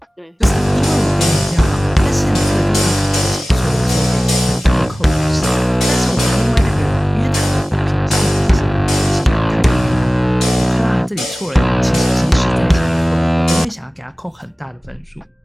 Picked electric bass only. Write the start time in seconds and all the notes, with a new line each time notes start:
0.43 G1
1.58 G1
1.97 G1
3.50 B1
4.65 B1
5.04 D#2
5.42 B1
6.17 B1
6.58 G1
7.72 G1
8.10 G1
8.50 G1
9.26 A1
9.64 B1
11.56 B1
12.32 B1
12.70 E2